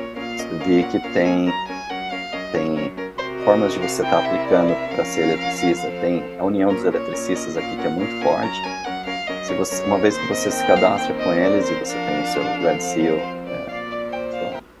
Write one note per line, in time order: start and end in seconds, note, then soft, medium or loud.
0.00 0.12 A#2 medium
0.00 0.16 C#5 soft
0.16 0.55 A#2 soft
0.16 0.24 C#4 soft
0.16 0.24 A#4 soft
0.16 0.41 F5 medium
0.38 0.46 C#4 soft
0.38 0.46 A#4 soft
0.38 0.62 D#5 medium
0.59 0.99 A#2 soft
0.59 0.67 C#4 soft
0.59 0.68 A#4 soft
0.59 0.84 F5 medium
0.81 0.90 C#4 soft
0.81 0.89 A#4 soft
0.81 1.05 F#5 medium
1.03 1.42 A#2 soft
1.03 1.12 C#4 soft
1.03 1.11 A#4 soft
1.03 1.24 F5 medium
1.25 1.33 C#4 soft
1.25 1.33 A#4 soft
1.25 1.33 G#5 medium
1.46 1.85 F#2 medium
1.46 1.55 C#4 soft
1.46 1.54 A#4 soft
1.46 1.68 A#5 medium
1.68 1.77 C#4 soft
1.68 1.76 A#4 soft
1.68 1.91 G#5 medium
1.90 2.28 F#2 medium
1.90 1.98 C#4 soft
1.90 1.98 A#4 soft
1.90 2.13 F#5 medium
2.11 2.19 C#4 soft
2.11 2.20 A#4 soft
2.11 2.34 F5 medium
2.33 2.71 F#2 medium
2.33 2.41 C#4 soft
2.33 2.41 A#4 soft
2.33 2.56 D#5 medium
2.54 2.62 C#4 soft
2.54 2.63 A#4 soft
2.54 2.76 C#5 medium
2.76 3.14 F#2 medium
2.76 2.84 C#4 soft
2.76 2.84 A#4 soft
2.76 2.85 C#5 medium
2.97 3.05 C#4 soft
2.97 3.06 A#4 soft
2.97 3.06 A#4 medium
3.18 4.93 C3 medium
3.18 4.05 F#4 medium
3.18 3.99 A#4 medium
3.18 3.26 C5 medium
3.39 3.81 D#5 medium
3.82 3.90 F5 medium
4.03 4.90 E4 medium
4.03 4.89 A#4 medium
4.03 4.27 G5 medium
4.25 4.47 E5 medium
4.48 4.71 D5 medium
4.69 4.92 E5 medium
4.90 6.49 F2 medium
4.90 5.79 C#4 soft
4.90 5.78 A#4 medium
4.90 6.25 F5 medium
5.80 6.48 C4 soft
5.80 6.47 A4 soft
6.70 7.08 A#2 medium
6.70 6.78 C#4 soft
6.70 6.78 A#4 soft
6.70 6.78 A#4 medium
6.91 6.99 C#4 soft
6.91 7.00 A#4 soft
6.91 7.37 C#5 medium
7.13 7.52 A#2 medium
7.13 7.22 C#4 soft
7.13 7.21 A#4 soft
7.35 7.43 C#4 soft
7.35 7.43 A#4 soft
7.35 7.57 D#5 medium
7.56 7.95 A#2 medium
7.56 7.64 C#4 soft
7.56 7.64 A#4 medium
7.56 7.78 F5 medium
7.78 7.86 C#4 soft
7.78 7.87 A#4 soft
7.78 8.00 F#5 medium
8.00 8.37 A#2 medium
8.00 8.08 C#4 soft
8.00 8.08 A#4 soft
8.00 8.23 F5 medium
8.21 8.29 C#4 soft
8.21 8.29 A#4 soft
8.21 8.44 G#5 medium
8.43 8.80 F#2 medium
8.43 8.51 C#4 soft
8.43 8.51 A#4 medium
8.43 8.65 A#5 medium
8.63 8.73 C#4 soft
8.63 8.73 A#4 soft
8.63 8.86 G#5 medium
8.85 9.22 F#2 medium
8.85 8.94 C#4 soft
8.85 8.93 A#4 soft
8.85 9.05 F#5 medium
9.06 9.15 C#4 soft
9.06 9.14 A#4 soft
9.06 9.29 F5 medium
9.27 9.65 F#2 medium
9.27 9.36 C#4 medium
9.27 9.36 A#4 medium
9.27 9.50 D#5 medium
9.49 9.57 C#4 soft
9.49 9.57 A#4 soft
9.49 9.69 C#5 medium
9.70 10.07 F#2 medium
9.70 9.79 C#4 soft
9.70 9.79 A#4 medium
9.70 10.11 C#5 medium
9.91 9.99 C#4 soft
9.91 10.00 A#4 soft
10.12 11.84 D#2 medium
10.12 10.94 C4 medium
10.12 10.95 A#4 medium
10.12 10.33 C5 medium
10.34 10.53 D#5 medium
10.54 10.78 G5 medium
10.76 10.97 F5 medium
10.98 11.90 C4 medium
10.98 11.86 A#4 medium
10.98 11.06 G5 medium
11.19 11.40 D#5 medium
11.41 11.64 D5 medium
11.64 11.87 C5 medium
11.88 13.45 F2 medium
11.88 12.78 D4 medium
11.88 12.29 A#4 medium
11.88 13.21 F5 medium
12.34 12.42 F4 medium
12.56 12.99 A4 medium
12.79 13.47 C4 medium
13.00 13.23 A#4 medium
13.23 13.31 C5 medium
13.46 13.68 D5 medium
13.69 14.51 A#2 soft
13.69 14.09 D5 soft
13.69 14.52 D5 soft
13.69 13.77 F5 medium
13.91 13.99 D5 medium
14.12 14.56 C5 soft
14.12 14.20 G5 medium
14.33 14.54 F5 medium
14.54 14.60 A#2 soft
14.54 14.60 A#4 medium
14.54 14.60 E5 soft
14.54 14.60 G5 medium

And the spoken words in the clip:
vi que tem, tem formas de você estar tá aplicando para ser eletricista. Tem a união dos eletricistas aqui, que é muito forte. Se você, uma vez que você se cadastra com eles e você tem o seu Red Seal, é, sua